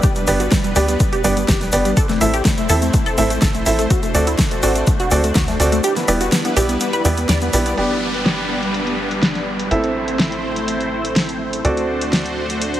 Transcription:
Already playing: G3 D4 B4
0.02 B3 G4, kick, closed hi-hat, shaker
0.15 G3, closed hi-hat, shaker
0.27 G1 G3 B3 D4 G4 D5, open hi-hat, shaker
0.40 F#4, closed hi-hat, shaker
0.51 G3, kick, snare, closed hi-hat, shaker
0.64 G3, closed hi-hat, shaker
0.76 D2 B3 D4 G4 D5, open hi-hat, shaker
0.88 G3, closed hi-hat, shaker
1.00 G3, kick, closed hi-hat, shaker
1.13 G4, closed hi-hat, shaker
1.24 G1 G3 B3 D4 G4 D5, open hi-hat, shaker
1.37 G3, closed hi-hat, shaker
1.48 G1 G4, kick, snare, closed hi-hat, shaker
1.61 G3, snare, closed hi-hat, shaker
1.72 G1 B3 D4 G4 D5, open hi-hat, shaker
1.85 G3, closed hi-hat, shaker
1.97 A3 C4 E4 A4 C5, kick, closed hi-hat, shaker
2.09 A3, snare, closed hi-hat, shaker
2.21 A1 A3 C4 E4 A4 E5, open hi-hat, shaker
2.34 G4, closed hi-hat, shaker
2.45 A3, kick, snare, closed hi-hat, shaker
2.58 A3, closed hi-hat, shaker
2.69 E2 C4 E4 A4 E5, open hi-hat, shaker
2.82 A3, closed hi-hat, shaker
2.94 A3, kick, closed hi-hat, shaker
3.06 A4, closed hi-hat, shaker
3.18 A1 A3 C4 E4 A4 E5, open hi-hat, shaker
3.30 A3, closed hi-hat, shaker
3.42 A1 A4, kick, snare, closed hi-hat, shaker
3.55 A3, closed hi-hat, shaker
3.66 A1 C4 E4 A4 E5, open hi-hat, shaker
3.79 A3, closed hi-hat, shaker
3.90 D4 F#4, kick, closed hi-hat, shaker
4.03 A3, closed hi-hat, shaker
4.15 D2 A3 C4 F#4 A4 D5, open hi-hat, shaker
4.27 E4, closed hi-hat, shaker
4.38 A3, kick, snare, closed hi-hat, shaker
4.51 A3, closed hi-hat, shaker
4.63 A1 C4 F#4 A4 D5, open hi-hat, shaker
4.75 A3, closed hi-hat, shaker
4.87 A3, kick, closed hi-hat, shaker
5.00 F#4, closed hi-hat, shaker
5.11 D2 A3 C4 F#4 A4 D5, open hi-hat, shaker
5.23 A3, closed hi-hat, shaker
5.35 D2 F#4, kick, snare, closed hi-hat, shaker
5.48 A3, snare, closed hi-hat, shaker
5.60 D2 C4 F#4 A4 D5, open hi-hat, shaker
5.72 A3, closed hi-hat, shaker
5.84 G3 E4 G4 B4, closed hi-hat, shaker
5.96 B3, snare, closed hi-hat, shaker
6.08 E1 B3 E4 G4 D5, open hi-hat, shaker
6.21 F#4, closed hi-hat, shaker
6.32 B3, snare, closed hi-hat, shaker
6.45 B3, closed hi-hat, shaker
6.57 B1 B3 E4 G4 D5, open hi-hat, shaker
6.69 B3, closed hi-hat, shaker
6.80 B3, closed hi-hat, shaker
6.93 B4, closed hi-hat, shaker
7.05 E2 B3 E4 G4 D5, open hi-hat, shaker
7.17 B3, closed hi-hat, shaker
7.29 E2 D5, snare, closed hi-hat, shaker
7.41 B3, closed hi-hat, shaker
7.53 B1 B3 E4 G4 D5, open hi-hat, shaker
7.66 B3, closed hi-hat, shaker
7.78 G1 G3 B3 D4 G4 B4 D5, closed hi-hat, downlifter
7.90 closed hi-hat
8.14 closed hi-hat
8.26 snare, closed hi-hat
8.38 closed hi-hat
8.63 closed hi-hat
8.74 closed hi-hat
8.87 closed hi-hat
9.11 closed hi-hat
9.22 snare, closed hi-hat
9.35 snare, closed hi-hat
9.59 closed hi-hat
9.71 A1 A3 C4 E4 A4 C5 E5, closed hi-hat
9.84 closed hi-hat
10.08 closed hi-hat
10.19 snare, closed hi-hat
10.32 closed hi-hat
10.56 closed hi-hat
10.68 closed hi-hat
10.81 closed hi-hat
11.05 closed hi-hat
11.16 snare, closed hi-hat
11.29 closed hi-hat
11.53 closed hi-hat
11.65 D2 A3 C4 D4 F#4 A4 C5 D5, closed hi-hat
11.77 closed hi-hat
12.01 closed hi-hat
12.13 snare, closed hi-hat
12.26 closed hi-hat
12.50 closed hi-hat
12.62 closed hi-hat
12.74 closed hi-hat

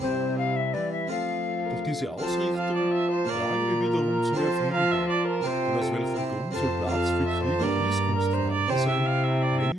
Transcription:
0.00 C3 G3 C4 E4 G4 C5
0.38 F5
0.56 E5
0.73 E3 D5
0.92 E5
1.07 F3 A3 C4 F4 A4 F5
1.47 A4
1.65 A#4
1.84 A4
2.01 F4
2.18 F3 C4 F4 A4 C5
2.22 A5
2.56 F4 F5 A5
2.75 D5
2.93 E5
3.11 C5
3.25 A#2 A#3 F4 A#4
3.29 A#2 F4 D5 A#5
3.83 A#4
4.33 F3 C4 F4 A4 C5 A5
4.37 F3
4.72 F4 F5 A#5
4.76 A5
4.92 E5
5.09 D5
5.27 A#4
5.41 C3 C4 F4 G4 G5
5.46 C5
5.82 A4
5.99 A#4
6.14 C4 E4 G4 C5 G5
6.51 F2 C4 F4 A4 C5
6.55 A5
6.87 C4 F4 A4 F5
6.92 A5 A#5
7.26 E5
7.43 C5
7.59 G2 A#3 D4 G4 D5
7.64 A#5
8.15 A#4
8.33 C5
8.52 D5
8.67 C3 C4 E4 G4 C5 G5
8.71 C3 E4
8.88 E5
9.06 F5
9.24 E5
9.42 D5
9.60 E5

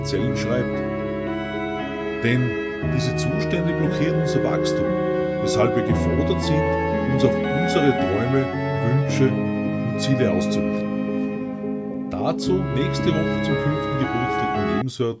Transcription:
Already playing: C#2 E4 G#4 C#5
0.19 G#2 G#4
0.46 G#4
0.72 C#4 F#4
1.00 G#4
1.26 E4 F#5
1.53 G#4
1.79 C#4 G#4 E5
2.05 G#4
2.31 E4
2.56 G#4
2.82 D#2 F#4 D#5
3.09 F#4
3.34 D#3 A#4
3.59 F#4
3.84 F#3 G#4 C5
4.11 F#4
4.36 D#4
4.61 F#4
4.86 F#3 F#4
5.12 F#4
5.37 D#4
5.63 F#4
5.89 E2 C#4 E4 C#5
6.16 C#5
6.41 E3 A4
6.66 C#5
6.92 G#3 G#4
7.17 C#5
7.44 C#4 F#5
7.72 C#5
7.98 F#2 F#4 E5
8.26 C#5
8.53 C#3 A4
8.80 C#5
9.09 G#2 C4 D#5
9.37 G#4
9.66 D#3
9.94 G#4
10.23 G#3
10.50 G#4
10.80 C4
11.08 G#4
11.35 G#3
11.63 G#4
11.91 C4
12.19 G#4
12.45 C#2 E4 G#4 C#5
12.72 G#4
12.99 G#2
13.25 G#4
13.50 G#3 D#4
13.76 G#4
14.02 C#4 E4 F#5
14.28 G#4
14.54 G#3 F#4 G#4 E5

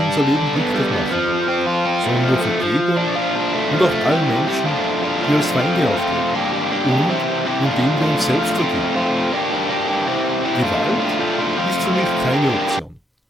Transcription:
Already playing: G3
0.00 D4
0.17 A4
0.37 D4
0.55 B3
0.74 G3
0.93 B3
1.11 F3
1.48 C4
1.67 F4
1.86 C4
2.04 A3
2.24 F3
2.41 A3
2.60 F3
2.96 D4
3.15 F4
3.35 D4
3.53 A3
3.72 F3
3.91 A3
4.09 G3 C4 E4 G4
4.46 G3 C4 E4 G4
4.66 F3 A3 D4 F4
5.03 A3 D4 F4
5.21 F3 A3 D4 F4
5.40 A3 D4 F4
5.59 F3 A3 C4 F4
5.96 F3 A3 C4 F4
6.34 A#3 D4 G4
6.52 D4 G4
6.72 A#3 D4 G4
6.90 D4 G4
7.09 E3 C4 E4 G4
7.46 E3 C4 E4 G4
7.65 F3 A3 D4 F4
8.02 A3 D4 F4
8.20 F3 A3 D4 F4
8.39 A3 D4 F4
8.57 A3 C4 F4
8.94 A3 C4 F4
9.32 A#3 D4 G4
9.51 D4 G4
9.69 A#3 D4 G4
9.88 D4 G4
10.07 E3 C4 E4 G4
10.45 E3 C4 E4 G4
10.63 F3 A3 D4 F4
11.00 A3 D4 F4
11.19 F3 A3 D4 F4
11.39 A3 D4 F4
11.57 F3 A3 C4 F4
11.94 F3 A3 C4 F4
12.32 A#3 D4 G4
12.50 D4 G4
12.68 A#3 D4 G4

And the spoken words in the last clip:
unser Leben glücklich machen wird, sondern nur Vergebung und auch allen Menschen, die als Feinde auftreten und indem wir uns selbst vergeben. Gewalt ist für mich keine Option,